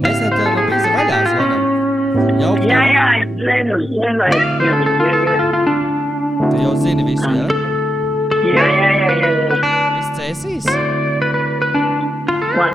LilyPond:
<<
  \new Staff \with { instrumentName = "Electric slide guitar" } { \time 4/4 \key d \mixolydian \tempo 4 = 113 f''8 c''16 a'16 gis'16 g'16 a'16 gis'16 g'16 f'16 cis'4.~ | cis'4. r2 r8 | f''8 c''16 a'16 a'16 f'16 a'16 a'16 f'16 f'16 d'4.~ | d'4. r8 a'4. a'8 |
d''4 b'16 b'8 b'16 d'8 r4. | d''4 b'16 b'8 b'16 d'8 r8 f'16 a'16 c''8 | }
  \new Staff \with { instrumentName = "Reed electric piano" } { \time 4/4 \key d \mixolydian <a, b cis' e' g'>1 | <a, b cis' e' g'>1 | <d a c' e' fis'>1 | <d a c' e' fis'>1 |
<d a c' e' fis'>1 | <d a c' e' fis'>1 | }
>>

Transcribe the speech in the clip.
mēs jau tev no bīza vaļā zvanam. Jauki, Jā, jā, es zinu, zinu, es zinu, jā, jā. Tu jau zini visu, jā? Jā, jā, jā, jā, jā. Tu esi cēsīs? Ko